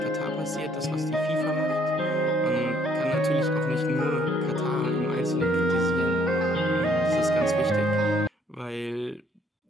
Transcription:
0.00 0.83 D#3 medium
0.00 1.98 G#3 medium
0.00 0.25 C#4 medium
0.00 0.54 F4 medium
0.00 0.51 C5 loud
0.00 1.69 C5 medium
0.27 0.90 C#4 medium
0.55 0.89 F4 soft
0.84 3.12 D#3 medium
1.13 2.27 D#4 medium
1.13 1.40 D#5 loud
1.41 2.55 C4 medium
1.41 1.95 D#5 medium
1.70 3.98 G#4 medium
1.98 4.02 F#3 medium
1.98 2.87 C5 medium
2.27 2.84 D#4 medium
2.56 3.18 C4 medium
2.84 3.41 D#4 medium
2.84 3.16 D#5 medium
3.13 5.44 D#3 medium
3.13 3.44 C#5 loud
3.41 4.55 D#4 medium
3.41 4.01 B4 medium
3.70 4.82 B3 medium
3.99 6.26 G#4 medium
3.99 4.30 A#4 medium
4.27 5.47 F#3 medium
4.27 4.59 G#4 medium
4.55 5.12 D#4 soft
4.55 4.87 F#4 medium
4.84 5.47 B3 medium
4.84 5.28 G#4 medium
5.13 5.69 D#4 soft
5.41 7.69 F2 medium
5.41 6.29 A#4 loud
5.69 6.83 C4 medium
5.98 8.26 G#3 medium
6.27 6.41 F#4 medium
6.27 6.55 C5 medium
6.41 7.11 G#4 medium
6.55 8.27 D#3 medium
6.55 6.86 C5 medium
6.84 7.40 C4 medium
6.84 7.44 D#5 loud
7.12 8.27 G#4 medium
7.41 7.75 C4 medium
7.41 7.73 C#5 loud
7.69 8.27 G#2 medium
7.69 8.27 C5 loud
7.98 8.27 D#4 medium

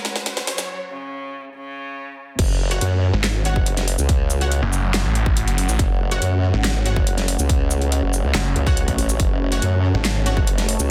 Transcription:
0.00 0.65 F#3 medium
0.00 0.39 G#3 loud
0.00 0.65 C#4 medium
0.00 0.65 F#4 medium
0.00 0.65 C#5 medium
0.00 0.65 F#5 medium
0.00 riser medium
0.05 snare medium
0.05 closed hi-hat soft
0.16 snare medium
0.26 snare loud
0.26 closed hi-hat medium
0.37 snare medium
0.37 closed hi-hat medium
0.47 0.76 F#3 medium
0.47 snare loud
0.47 open hi-hat loud
0.58 snare medium
0.58 shaker medium
0.90 1.45 C#3 loud
1.54 2.30 C#3 loud
2.39 2.80 F#1 loud
2.39 10.90 A3 medium
2.39 10.90 C#4 medium
2.39 10.90 F#4 medium
2.39 10.90 C#5 medium
2.39 9.18 F#5 medium
2.39 kick loud
2.39 closed hi-hat medium
2.39 crash loud
2.71 2.84 F#4 loud
2.71 2.84 C#5 medium
2.71 2.84 F#5 loud
2.71 closed hi-hat soft
2.81 3.12 F#2 loud
2.81 closed hi-hat medium
3.13 3.54 G#1 loud
3.24 snare loud
3.24 clap medium
3.24 closed hi-hat medium
3.45 3.59 F#4 loud
3.45 3.59 C#5 medium
3.45 3.59 F#5 loud
3.45 closed hi-hat soft
3.56 3.97 F#1 loud
3.56 kick loud
3.66 closed hi-hat medium
3.77 snare soft
3.77 closed hi-hat medium
3.88 open hi-hat medium
3.98 4.61 C#2 loud
3.98 shaker medium
4.09 kick loud
4.09 closed hi-hat medium
4.30 shaker medium
4.41 4.49 F#4 loud
4.41 4.49 C#5 medium
4.41 4.49 F#5 loud
4.41 closed hi-hat soft
4.52 closed hi-hat medium
4.62 5.03 F#1 loud
4.73 shaker medium
4.94 snare loud
4.94 clap medium
4.94 closed hi-hat medium
5.05 5.46 A1 loud
5.15 closed hi-hat medium
5.26 kick loud
5.37 closed hi-hat medium
5.47 5.67 F#1 loud
5.47 closed hi-hat medium
5.58 open hi-hat medium
5.69 5.78 A1 loud
5.69 shaker medium
5.79 6.20 F#1 loud
5.79 kick loud
5.79 closed hi-hat medium
6.11 6.24 F#4 loud
6.11 6.24 C#5 medium
6.11 6.24 F#5 loud
6.11 closed hi-hat soft
6.22 6.52 F#2 loud
6.22 closed hi-hat medium
6.54 6.95 G#1 loud
6.64 snare loud
6.64 clap medium
6.64 closed hi-hat medium
6.86 6.99 F#4 loud
6.86 6.99 C#5 medium
6.86 6.99 F#5 loud
6.86 closed hi-hat soft
6.96 7.37 F#1 medium
6.96 kick loud
7.07 closed hi-hat medium
7.18 snare soft
7.18 closed hi-hat medium
7.28 open hi-hat medium
7.39 8.01 C#2 loud
7.39 shaker medium
7.49 kick loud
7.49 closed hi-hat medium
7.71 shaker medium
7.82 closed hi-hat soft
7.92 closed hi-hat medium
8.03 8.22 F#1 medium
8.13 shaker medium
8.24 8.33 C#2 loud
8.34 8.54 F#1 loud
8.34 snare loud
8.34 clap medium
8.34 closed hi-hat medium
8.56 8.97 C#2 loud
8.56 closed hi-hat soft
8.67 9.49 F#4 medium
8.67 9.49 C#5 medium
8.67 9.49 F#5 medium
8.67 kick loud
8.77 closed hi-hat medium
8.88 kick medium
8.88 closed hi-hat medium
8.98 9.18 A1 medium
8.98 open hi-hat medium
9.09 shaker medium
9.20 9.61 F#1 loud
9.20 10.90 A5 medium
9.20 kick loud
9.20 closed hi-hat medium
9.52 9.65 F#4 loud
9.52 9.65 C#5 medium
9.52 9.65 F#5 loud
9.52 closed hi-hat soft
9.62 9.93 F#2 loud
9.62 closed hi-hat medium
9.94 10.35 G#1 loud
10.05 snare loud
10.05 clap medium
10.05 closed hi-hat medium
10.26 10.39 F#4 loud
10.26 10.39 C#5 medium
10.26 10.39 F#5 loud
10.26 closed hi-hat soft
10.37 10.78 F#1 loud
10.37 kick loud
10.47 closed hi-hat medium
10.58 snare soft
10.58 closed hi-hat medium
10.69 open hi-hat medium
10.79 10.90 C#2 loud
10.79 shaker medium

